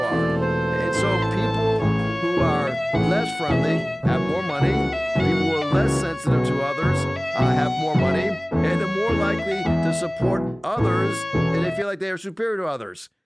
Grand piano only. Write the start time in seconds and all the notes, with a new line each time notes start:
0.10 E1 E2 E3 A3 C4 A4
0.93 A1 A2 E3 A3 C4
0.97 A4
1.81 A1 A2 E3 A3 C#4 G#4
2.36 E1 E2 E3 A3 C#4 G#4
2.93 A1 A2 E3 A3 C#4 G#4
3.49 E1 E2 E3 A3 C#4 G#4
4.05 F#2 E3 F#3 A#3 C#4 F#4
4.61 C#2 C#3 E3 A#3 C#4 F#4
5.15 F#2 E3 F#3 A#3 C#4 F#4
5.72 C#2 C#3 E3 A#3 C#4 F#4
6.26 B1 B2 C#3 F#3 B3 F#4
6.82 F#1 F#2 C#3 F#3 B3 F#4
7.39 B1 B2 C#3 F#3 B3 F#4
7.95 F#1 F#2 C#3 F#3 B3 F#4
8.51 E2 E3 A3 C#4 A4
9.09 E2 E3 A3 C#4 A4
9.65 E2 E3 G#3 B3 G#4
10.22 B1 B2 E3 G#3 B3 G#4
10.79 A1 A2 E3 B3 C#4 A4
11.34 E1 E2 E3 B3 C#4 A4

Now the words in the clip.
are. And so people who are less friendly have more money, people who are less sensitive to others uh, have more money, and they're more likely to support others and they feel like they are superior to others.